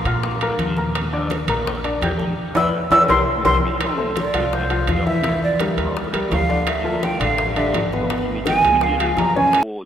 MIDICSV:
0, 0, Header, 1, 5, 480
1, 0, Start_track
1, 0, Tempo, 357356
1, 1280, Time_signature, 4, 2, 24, 8
1, 12934, End_track
2, 0, Start_track
2, 0, Title_t, "Flute"
2, 0, Program_c, 0, 73
2, 3447, Note_on_c, 0, 88, 90
2, 3599, Note_off_c, 0, 88, 0
2, 3914, Note_on_c, 0, 88, 103
2, 4071, Note_off_c, 0, 88, 0
2, 4164, Note_on_c, 0, 84, 85
2, 4317, Note_off_c, 0, 84, 0
2, 4634, Note_on_c, 0, 84, 90
2, 4791, Note_off_c, 0, 84, 0
2, 5618, Note_on_c, 0, 74, 78
2, 6101, Note_on_c, 0, 72, 72
2, 6122, Note_off_c, 0, 74, 0
2, 6581, Note_on_c, 0, 77, 85
2, 6601, Note_off_c, 0, 72, 0
2, 6805, Note_off_c, 0, 77, 0
2, 6813, Note_on_c, 0, 76, 97
2, 7255, Note_off_c, 0, 76, 0
2, 7296, Note_on_c, 0, 74, 85
2, 7514, Note_off_c, 0, 74, 0
2, 8486, Note_on_c, 0, 77, 90
2, 8978, Note_on_c, 0, 76, 80
2, 8998, Note_off_c, 0, 77, 0
2, 9457, Note_on_c, 0, 79, 92
2, 9478, Note_off_c, 0, 76, 0
2, 9679, Note_off_c, 0, 79, 0
2, 9687, Note_on_c, 0, 77, 100
2, 10132, Note_off_c, 0, 77, 0
2, 10164, Note_on_c, 0, 76, 83
2, 10387, Note_off_c, 0, 76, 0
2, 11383, Note_on_c, 0, 80, 110
2, 11859, Note_on_c, 0, 77, 76
2, 11879, Note_off_c, 0, 80, 0
2, 12329, Note_on_c, 0, 82, 94
2, 12350, Note_off_c, 0, 77, 0
2, 12565, Note_off_c, 0, 82, 0
2, 12587, Note_on_c, 0, 80, 95
2, 12934, Note_off_c, 0, 80, 0
2, 12934, End_track
3, 0, Start_track
3, 0, Title_t, "Grand piano"
3, 0, Program_c, 1, 0
3, 83, Note_on_c, 1, 65, 77
3, 87, Note_on_c, 1, 77, 75
3, 92, Note_on_c, 1, 89, 77
3, 476, Note_off_c, 1, 65, 0
3, 478, Note_off_c, 1, 77, 0
3, 481, Note_off_c, 1, 89, 0
3, 566, Note_on_c, 1, 58, 78
3, 570, Note_on_c, 1, 70, 84
3, 573, Note_on_c, 1, 82, 79
3, 957, Note_off_c, 1, 58, 0
3, 959, Note_off_c, 1, 70, 0
3, 961, Note_off_c, 1, 82, 0
3, 1041, Note_on_c, 1, 70, 69
3, 1044, Note_on_c, 1, 58, 76
3, 1050, Note_on_c, 1, 82, 75
3, 1434, Note_off_c, 1, 70, 0
3, 1436, Note_off_c, 1, 58, 0
3, 1440, Note_off_c, 1, 82, 0
3, 1514, Note_on_c, 1, 62, 83
3, 1521, Note_on_c, 1, 74, 84
3, 1526, Note_on_c, 1, 86, 78
3, 1911, Note_off_c, 1, 62, 0
3, 1915, Note_off_c, 1, 74, 0
3, 1918, Note_off_c, 1, 86, 0
3, 1995, Note_on_c, 1, 58, 71
3, 2001, Note_on_c, 1, 70, 76
3, 2008, Note_on_c, 1, 82, 76
3, 2391, Note_off_c, 1, 58, 0
3, 2395, Note_off_c, 1, 70, 0
3, 2399, Note_off_c, 1, 82, 0
3, 2476, Note_on_c, 1, 62, 82
3, 2477, Note_on_c, 1, 74, 81
3, 2485, Note_on_c, 1, 86, 82
3, 2675, Note_off_c, 1, 62, 0
3, 2676, Note_off_c, 1, 74, 0
3, 2680, Note_off_c, 1, 86, 0
3, 2722, Note_on_c, 1, 67, 76
3, 2722, Note_on_c, 1, 79, 73
3, 2732, Note_on_c, 1, 91, 74
3, 3115, Note_off_c, 1, 67, 0
3, 3116, Note_off_c, 1, 79, 0
3, 3121, Note_off_c, 1, 91, 0
3, 3435, Note_on_c, 1, 74, 97
3, 3437, Note_on_c, 1, 71, 104
3, 3437, Note_on_c, 1, 76, 97
3, 3591, Note_off_c, 1, 74, 0
3, 3592, Note_off_c, 1, 71, 0
3, 3592, Note_off_c, 1, 76, 0
3, 3917, Note_on_c, 1, 71, 95
3, 3917, Note_on_c, 1, 74, 104
3, 3919, Note_on_c, 1, 76, 104
3, 4072, Note_off_c, 1, 74, 0
3, 4073, Note_off_c, 1, 71, 0
3, 4074, Note_off_c, 1, 76, 0
3, 4148, Note_on_c, 1, 67, 99
3, 4150, Note_on_c, 1, 70, 105
3, 4154, Note_on_c, 1, 72, 100
3, 4307, Note_off_c, 1, 67, 0
3, 4309, Note_off_c, 1, 70, 0
3, 4311, Note_off_c, 1, 72, 0
3, 4633, Note_on_c, 1, 67, 90
3, 4633, Note_on_c, 1, 70, 93
3, 4640, Note_on_c, 1, 72, 91
3, 4790, Note_off_c, 1, 67, 0
3, 4791, Note_off_c, 1, 70, 0
3, 4795, Note_off_c, 1, 72, 0
3, 5343, Note_on_c, 1, 69, 77
3, 5344, Note_on_c, 1, 57, 81
3, 5351, Note_on_c, 1, 72, 77
3, 5745, Note_off_c, 1, 57, 0
3, 5745, Note_off_c, 1, 69, 0
3, 5750, Note_off_c, 1, 72, 0
3, 5829, Note_on_c, 1, 53, 84
3, 5834, Note_on_c, 1, 65, 82
3, 5835, Note_on_c, 1, 77, 84
3, 6229, Note_off_c, 1, 53, 0
3, 6231, Note_off_c, 1, 65, 0
3, 6232, Note_off_c, 1, 77, 0
3, 6316, Note_on_c, 1, 53, 87
3, 6318, Note_on_c, 1, 65, 86
3, 6323, Note_on_c, 1, 77, 82
3, 6713, Note_off_c, 1, 53, 0
3, 6714, Note_off_c, 1, 65, 0
3, 6717, Note_off_c, 1, 77, 0
3, 6795, Note_on_c, 1, 52, 82
3, 6801, Note_on_c, 1, 64, 83
3, 6801, Note_on_c, 1, 76, 87
3, 6995, Note_off_c, 1, 52, 0
3, 6999, Note_off_c, 1, 64, 0
3, 6999, Note_off_c, 1, 76, 0
3, 7029, Note_on_c, 1, 52, 75
3, 7034, Note_on_c, 1, 64, 84
3, 7036, Note_on_c, 1, 76, 73
3, 7429, Note_off_c, 1, 52, 0
3, 7432, Note_off_c, 1, 64, 0
3, 7433, Note_off_c, 1, 76, 0
3, 7511, Note_on_c, 1, 55, 68
3, 7517, Note_on_c, 1, 67, 73
3, 7518, Note_on_c, 1, 70, 69
3, 7713, Note_off_c, 1, 55, 0
3, 7717, Note_off_c, 1, 67, 0
3, 7717, Note_off_c, 1, 70, 0
3, 7750, Note_on_c, 1, 55, 70
3, 7755, Note_on_c, 1, 67, 66
3, 7758, Note_on_c, 1, 70, 67
3, 8150, Note_off_c, 1, 55, 0
3, 8153, Note_off_c, 1, 67, 0
3, 8154, Note_off_c, 1, 70, 0
3, 8231, Note_on_c, 1, 55, 79
3, 8239, Note_on_c, 1, 67, 77
3, 8244, Note_on_c, 1, 70, 74
3, 8630, Note_off_c, 1, 55, 0
3, 8635, Note_off_c, 1, 67, 0
3, 8638, Note_off_c, 1, 70, 0
3, 8714, Note_on_c, 1, 50, 88
3, 8723, Note_on_c, 1, 62, 88
3, 8723, Note_on_c, 1, 74, 85
3, 9112, Note_off_c, 1, 50, 0
3, 9117, Note_off_c, 1, 62, 0
3, 9117, Note_off_c, 1, 74, 0
3, 9189, Note_on_c, 1, 53, 78
3, 9191, Note_on_c, 1, 65, 76
3, 9198, Note_on_c, 1, 69, 85
3, 9589, Note_off_c, 1, 53, 0
3, 9590, Note_off_c, 1, 65, 0
3, 9594, Note_off_c, 1, 69, 0
3, 9666, Note_on_c, 1, 50, 84
3, 9670, Note_on_c, 1, 74, 86
3, 9675, Note_on_c, 1, 62, 84
3, 10067, Note_off_c, 1, 50, 0
3, 10069, Note_off_c, 1, 74, 0
3, 10072, Note_off_c, 1, 62, 0
3, 10157, Note_on_c, 1, 50, 93
3, 10165, Note_on_c, 1, 62, 91
3, 10167, Note_on_c, 1, 74, 89
3, 10553, Note_off_c, 1, 50, 0
3, 10558, Note_off_c, 1, 62, 0
3, 10559, Note_off_c, 1, 74, 0
3, 10639, Note_on_c, 1, 47, 79
3, 10649, Note_on_c, 1, 59, 89
3, 10653, Note_on_c, 1, 71, 87
3, 10838, Note_off_c, 1, 47, 0
3, 10843, Note_off_c, 1, 59, 0
3, 10846, Note_off_c, 1, 71, 0
3, 10884, Note_on_c, 1, 47, 87
3, 10886, Note_on_c, 1, 59, 83
3, 10891, Note_on_c, 1, 71, 75
3, 11277, Note_off_c, 1, 47, 0
3, 11278, Note_off_c, 1, 59, 0
3, 11281, Note_off_c, 1, 71, 0
3, 11364, Note_on_c, 1, 51, 78
3, 11368, Note_on_c, 1, 63, 77
3, 11372, Note_on_c, 1, 66, 72
3, 11560, Note_off_c, 1, 51, 0
3, 11563, Note_off_c, 1, 63, 0
3, 11565, Note_off_c, 1, 66, 0
3, 11615, Note_on_c, 1, 53, 76
3, 11617, Note_on_c, 1, 65, 70
3, 11625, Note_on_c, 1, 68, 74
3, 12003, Note_off_c, 1, 53, 0
3, 12004, Note_off_c, 1, 65, 0
3, 12009, Note_off_c, 1, 68, 0
3, 12098, Note_on_c, 1, 53, 82
3, 12100, Note_on_c, 1, 65, 82
3, 12103, Note_on_c, 1, 68, 75
3, 12485, Note_off_c, 1, 53, 0
3, 12485, Note_off_c, 1, 65, 0
3, 12487, Note_off_c, 1, 68, 0
3, 12565, Note_on_c, 1, 49, 83
3, 12573, Note_on_c, 1, 61, 85
3, 12577, Note_on_c, 1, 73, 83
3, 12934, Note_off_c, 1, 49, 0
3, 12934, Note_off_c, 1, 61, 0
3, 12934, Note_off_c, 1, 73, 0
3, 12934, End_track
4, 0, Start_track
4, 0, Title_t, "Upright bass"
4, 0, Program_c, 2, 32
4, 68, Note_on_c, 2, 46, 100
4, 744, Note_off_c, 2, 46, 0
4, 793, Note_on_c, 2, 39, 98
4, 1919, Note_off_c, 2, 39, 0
4, 1982, Note_on_c, 2, 34, 99
4, 2661, Note_off_c, 2, 34, 0
4, 2708, Note_on_c, 2, 40, 93
4, 3161, Note_off_c, 2, 40, 0
4, 3427, Note_on_c, 2, 40, 98
4, 3612, Note_off_c, 2, 40, 0
4, 3903, Note_on_c, 2, 40, 91
4, 4090, Note_off_c, 2, 40, 0
4, 4146, Note_on_c, 2, 36, 99
4, 4332, Note_off_c, 2, 36, 0
4, 4634, Note_on_c, 2, 36, 101
4, 4816, Note_off_c, 2, 36, 0
4, 5828, Note_on_c, 2, 36, 97
4, 6505, Note_off_c, 2, 36, 0
4, 6551, Note_on_c, 2, 40, 96
4, 7680, Note_off_c, 2, 40, 0
4, 7753, Note_on_c, 2, 39, 91
4, 8205, Note_off_c, 2, 39, 0
4, 8238, Note_on_c, 2, 39, 75
4, 8464, Note_off_c, 2, 39, 0
4, 8483, Note_on_c, 2, 38, 86
4, 9606, Note_off_c, 2, 38, 0
4, 9668, Note_on_c, 2, 33, 105
4, 10345, Note_off_c, 2, 33, 0
4, 10393, Note_on_c, 2, 32, 95
4, 11520, Note_off_c, 2, 32, 0
4, 11588, Note_on_c, 2, 37, 102
4, 12263, Note_off_c, 2, 37, 0
4, 12314, Note_on_c, 2, 42, 95
4, 12934, Note_off_c, 2, 42, 0
4, 12934, End_track
5, 0, Start_track
5, 0, Title_t, "Drums"
5, 73, Note_on_c, 9, 65, 74
5, 84, Note_on_c, 9, 60, 34
5, 207, Note_off_c, 9, 65, 0
5, 219, Note_off_c, 9, 60, 0
5, 315, Note_on_c, 9, 60, 69
5, 315, Note_on_c, 9, 63, 37
5, 449, Note_off_c, 9, 60, 0
5, 449, Note_off_c, 9, 63, 0
5, 552, Note_on_c, 9, 60, 39
5, 552, Note_on_c, 9, 65, 95
5, 558, Note_on_c, 9, 63, 34
5, 686, Note_off_c, 9, 60, 0
5, 686, Note_off_c, 9, 65, 0
5, 692, Note_off_c, 9, 63, 0
5, 791, Note_on_c, 9, 65, 69
5, 793, Note_on_c, 9, 63, 93
5, 799, Note_on_c, 9, 60, 35
5, 799, Note_on_c, 9, 61, 85
5, 925, Note_off_c, 9, 65, 0
5, 927, Note_off_c, 9, 63, 0
5, 933, Note_off_c, 9, 60, 0
5, 933, Note_off_c, 9, 61, 0
5, 1028, Note_on_c, 9, 63, 77
5, 1046, Note_on_c, 9, 60, 35
5, 1162, Note_off_c, 9, 63, 0
5, 1181, Note_off_c, 9, 60, 0
5, 1272, Note_on_c, 9, 63, 39
5, 1280, Note_on_c, 9, 65, 89
5, 1282, Note_on_c, 9, 60, 67
5, 1406, Note_off_c, 9, 63, 0
5, 1414, Note_off_c, 9, 65, 0
5, 1417, Note_off_c, 9, 60, 0
5, 1517, Note_on_c, 9, 63, 40
5, 1651, Note_off_c, 9, 63, 0
5, 1746, Note_on_c, 9, 63, 86
5, 1757, Note_on_c, 9, 65, 64
5, 1764, Note_on_c, 9, 60, 61
5, 1881, Note_off_c, 9, 63, 0
5, 1891, Note_off_c, 9, 65, 0
5, 1898, Note_off_c, 9, 60, 0
5, 1988, Note_on_c, 9, 63, 38
5, 1988, Note_on_c, 9, 64, 99
5, 1989, Note_on_c, 9, 65, 101
5, 2003, Note_on_c, 9, 60, 33
5, 2122, Note_off_c, 9, 63, 0
5, 2122, Note_off_c, 9, 64, 0
5, 2123, Note_off_c, 9, 65, 0
5, 2137, Note_off_c, 9, 60, 0
5, 2228, Note_on_c, 9, 63, 35
5, 2248, Note_on_c, 9, 60, 73
5, 2363, Note_off_c, 9, 63, 0
5, 2383, Note_off_c, 9, 60, 0
5, 2469, Note_on_c, 9, 63, 36
5, 2476, Note_on_c, 9, 65, 70
5, 2485, Note_on_c, 9, 60, 36
5, 2604, Note_off_c, 9, 63, 0
5, 2611, Note_off_c, 9, 65, 0
5, 2619, Note_off_c, 9, 60, 0
5, 2705, Note_on_c, 9, 63, 87
5, 2719, Note_on_c, 9, 65, 87
5, 2731, Note_on_c, 9, 60, 36
5, 2731, Note_on_c, 9, 61, 83
5, 2839, Note_off_c, 9, 63, 0
5, 2853, Note_off_c, 9, 65, 0
5, 2866, Note_off_c, 9, 60, 0
5, 2866, Note_off_c, 9, 61, 0
5, 2946, Note_on_c, 9, 63, 85
5, 2969, Note_on_c, 9, 60, 38
5, 3080, Note_off_c, 9, 63, 0
5, 3104, Note_off_c, 9, 60, 0
5, 3423, Note_on_c, 9, 63, 117
5, 3428, Note_on_c, 9, 65, 95
5, 3448, Note_on_c, 9, 61, 105
5, 3558, Note_off_c, 9, 63, 0
5, 3562, Note_off_c, 9, 65, 0
5, 3582, Note_off_c, 9, 61, 0
5, 3904, Note_on_c, 9, 63, 119
5, 3917, Note_on_c, 9, 65, 113
5, 3922, Note_on_c, 9, 61, 96
5, 4038, Note_off_c, 9, 63, 0
5, 4051, Note_off_c, 9, 65, 0
5, 4056, Note_off_c, 9, 61, 0
5, 4141, Note_on_c, 9, 63, 104
5, 4157, Note_on_c, 9, 65, 96
5, 4159, Note_on_c, 9, 61, 105
5, 4275, Note_off_c, 9, 63, 0
5, 4291, Note_off_c, 9, 65, 0
5, 4293, Note_off_c, 9, 61, 0
5, 4631, Note_on_c, 9, 65, 86
5, 4635, Note_on_c, 9, 63, 106
5, 4638, Note_on_c, 9, 61, 94
5, 4766, Note_off_c, 9, 65, 0
5, 4770, Note_off_c, 9, 63, 0
5, 4773, Note_off_c, 9, 61, 0
5, 5110, Note_on_c, 9, 63, 35
5, 5111, Note_on_c, 9, 65, 95
5, 5113, Note_on_c, 9, 60, 66
5, 5244, Note_off_c, 9, 63, 0
5, 5245, Note_off_c, 9, 65, 0
5, 5248, Note_off_c, 9, 60, 0
5, 5361, Note_on_c, 9, 63, 33
5, 5495, Note_off_c, 9, 63, 0
5, 5583, Note_on_c, 9, 65, 58
5, 5596, Note_on_c, 9, 60, 65
5, 5596, Note_on_c, 9, 63, 94
5, 5718, Note_off_c, 9, 65, 0
5, 5730, Note_off_c, 9, 60, 0
5, 5730, Note_off_c, 9, 63, 0
5, 5828, Note_on_c, 9, 65, 100
5, 5836, Note_on_c, 9, 60, 32
5, 5838, Note_on_c, 9, 63, 37
5, 5838, Note_on_c, 9, 64, 87
5, 5962, Note_off_c, 9, 65, 0
5, 5970, Note_off_c, 9, 60, 0
5, 5972, Note_off_c, 9, 63, 0
5, 5972, Note_off_c, 9, 64, 0
5, 6080, Note_on_c, 9, 63, 35
5, 6080, Note_on_c, 9, 64, 70
5, 6085, Note_on_c, 9, 60, 64
5, 6214, Note_off_c, 9, 63, 0
5, 6214, Note_off_c, 9, 64, 0
5, 6220, Note_off_c, 9, 60, 0
5, 6316, Note_on_c, 9, 65, 67
5, 6324, Note_on_c, 9, 63, 35
5, 6329, Note_on_c, 9, 60, 34
5, 6450, Note_off_c, 9, 65, 0
5, 6458, Note_off_c, 9, 63, 0
5, 6463, Note_off_c, 9, 60, 0
5, 6547, Note_on_c, 9, 65, 85
5, 6563, Note_on_c, 9, 60, 35
5, 6563, Note_on_c, 9, 61, 80
5, 6564, Note_on_c, 9, 63, 80
5, 6681, Note_off_c, 9, 65, 0
5, 6697, Note_off_c, 9, 60, 0
5, 6697, Note_off_c, 9, 61, 0
5, 6698, Note_off_c, 9, 63, 0
5, 6803, Note_on_c, 9, 60, 36
5, 6807, Note_on_c, 9, 63, 84
5, 6937, Note_off_c, 9, 60, 0
5, 6942, Note_off_c, 9, 63, 0
5, 7032, Note_on_c, 9, 65, 70
5, 7041, Note_on_c, 9, 60, 63
5, 7046, Note_on_c, 9, 63, 33
5, 7166, Note_off_c, 9, 65, 0
5, 7175, Note_off_c, 9, 60, 0
5, 7181, Note_off_c, 9, 63, 0
5, 7284, Note_on_c, 9, 63, 38
5, 7419, Note_off_c, 9, 63, 0
5, 7515, Note_on_c, 9, 65, 89
5, 7525, Note_on_c, 9, 63, 87
5, 7530, Note_on_c, 9, 60, 65
5, 7650, Note_off_c, 9, 65, 0
5, 7660, Note_off_c, 9, 63, 0
5, 7665, Note_off_c, 9, 60, 0
5, 7762, Note_on_c, 9, 65, 71
5, 7767, Note_on_c, 9, 63, 38
5, 7775, Note_on_c, 9, 60, 33
5, 7897, Note_off_c, 9, 65, 0
5, 7902, Note_off_c, 9, 63, 0
5, 7909, Note_off_c, 9, 60, 0
5, 8008, Note_on_c, 9, 63, 31
5, 8015, Note_on_c, 9, 60, 68
5, 8143, Note_off_c, 9, 63, 0
5, 8149, Note_off_c, 9, 60, 0
5, 8244, Note_on_c, 9, 65, 86
5, 8252, Note_on_c, 9, 63, 38
5, 8260, Note_on_c, 9, 60, 37
5, 8378, Note_off_c, 9, 65, 0
5, 8386, Note_off_c, 9, 63, 0
5, 8394, Note_off_c, 9, 60, 0
5, 8479, Note_on_c, 9, 63, 85
5, 8486, Note_on_c, 9, 65, 68
5, 8486, Note_on_c, 9, 66, 73
5, 8497, Note_on_c, 9, 60, 35
5, 8497, Note_on_c, 9, 61, 86
5, 8613, Note_off_c, 9, 63, 0
5, 8620, Note_off_c, 9, 65, 0
5, 8620, Note_off_c, 9, 66, 0
5, 8631, Note_off_c, 9, 60, 0
5, 8631, Note_off_c, 9, 61, 0
5, 8728, Note_on_c, 9, 63, 86
5, 8729, Note_on_c, 9, 60, 33
5, 8862, Note_off_c, 9, 63, 0
5, 8864, Note_off_c, 9, 60, 0
5, 8955, Note_on_c, 9, 65, 102
5, 8964, Note_on_c, 9, 60, 70
5, 8971, Note_on_c, 9, 63, 35
5, 9090, Note_off_c, 9, 65, 0
5, 9099, Note_off_c, 9, 60, 0
5, 9105, Note_off_c, 9, 63, 0
5, 9218, Note_on_c, 9, 63, 34
5, 9352, Note_off_c, 9, 63, 0
5, 9442, Note_on_c, 9, 60, 61
5, 9442, Note_on_c, 9, 63, 91
5, 9444, Note_on_c, 9, 65, 64
5, 9576, Note_off_c, 9, 60, 0
5, 9576, Note_off_c, 9, 63, 0
5, 9578, Note_off_c, 9, 65, 0
5, 9680, Note_on_c, 9, 60, 36
5, 9682, Note_on_c, 9, 65, 101
5, 9688, Note_on_c, 9, 63, 36
5, 9688, Note_on_c, 9, 64, 88
5, 9814, Note_off_c, 9, 60, 0
5, 9816, Note_off_c, 9, 65, 0
5, 9823, Note_off_c, 9, 63, 0
5, 9823, Note_off_c, 9, 64, 0
5, 9918, Note_on_c, 9, 60, 73
5, 9927, Note_on_c, 9, 63, 33
5, 10053, Note_off_c, 9, 60, 0
5, 10061, Note_off_c, 9, 63, 0
5, 10159, Note_on_c, 9, 65, 66
5, 10166, Note_on_c, 9, 63, 37
5, 10170, Note_on_c, 9, 60, 34
5, 10293, Note_off_c, 9, 65, 0
5, 10300, Note_off_c, 9, 63, 0
5, 10304, Note_off_c, 9, 60, 0
5, 10402, Note_on_c, 9, 65, 90
5, 10402, Note_on_c, 9, 66, 67
5, 10403, Note_on_c, 9, 60, 35
5, 10403, Note_on_c, 9, 61, 84
5, 10410, Note_on_c, 9, 63, 91
5, 10536, Note_off_c, 9, 65, 0
5, 10536, Note_off_c, 9, 66, 0
5, 10537, Note_off_c, 9, 60, 0
5, 10537, Note_off_c, 9, 61, 0
5, 10544, Note_off_c, 9, 63, 0
5, 10643, Note_on_c, 9, 60, 32
5, 10654, Note_on_c, 9, 63, 83
5, 10777, Note_off_c, 9, 60, 0
5, 10789, Note_off_c, 9, 63, 0
5, 10882, Note_on_c, 9, 60, 76
5, 10882, Note_on_c, 9, 65, 65
5, 11016, Note_off_c, 9, 60, 0
5, 11017, Note_off_c, 9, 65, 0
5, 11132, Note_on_c, 9, 63, 38
5, 11266, Note_off_c, 9, 63, 0
5, 11358, Note_on_c, 9, 60, 64
5, 11373, Note_on_c, 9, 65, 92
5, 11375, Note_on_c, 9, 63, 90
5, 11493, Note_off_c, 9, 60, 0
5, 11507, Note_off_c, 9, 65, 0
5, 11509, Note_off_c, 9, 63, 0
5, 11603, Note_on_c, 9, 60, 32
5, 11613, Note_on_c, 9, 65, 76
5, 11737, Note_off_c, 9, 60, 0
5, 11747, Note_off_c, 9, 65, 0
5, 11837, Note_on_c, 9, 60, 69
5, 11859, Note_on_c, 9, 63, 35
5, 11971, Note_off_c, 9, 60, 0
5, 11994, Note_off_c, 9, 63, 0
5, 12084, Note_on_c, 9, 60, 36
5, 12092, Note_on_c, 9, 65, 96
5, 12101, Note_on_c, 9, 63, 37
5, 12219, Note_off_c, 9, 60, 0
5, 12226, Note_off_c, 9, 65, 0
5, 12235, Note_off_c, 9, 63, 0
5, 12314, Note_on_c, 9, 60, 34
5, 12314, Note_on_c, 9, 61, 86
5, 12334, Note_on_c, 9, 63, 93
5, 12337, Note_on_c, 9, 65, 68
5, 12337, Note_on_c, 9, 66, 65
5, 12448, Note_off_c, 9, 60, 0
5, 12448, Note_off_c, 9, 61, 0
5, 12469, Note_off_c, 9, 63, 0
5, 12471, Note_off_c, 9, 65, 0
5, 12471, Note_off_c, 9, 66, 0
5, 12569, Note_on_c, 9, 60, 31
5, 12581, Note_on_c, 9, 63, 83
5, 12703, Note_off_c, 9, 60, 0
5, 12715, Note_off_c, 9, 63, 0
5, 12803, Note_on_c, 9, 60, 72
5, 12818, Note_on_c, 9, 63, 37
5, 12821, Note_on_c, 9, 65, 93
5, 12934, Note_off_c, 9, 60, 0
5, 12934, Note_off_c, 9, 63, 0
5, 12934, Note_off_c, 9, 65, 0
5, 12934, End_track
0, 0, End_of_file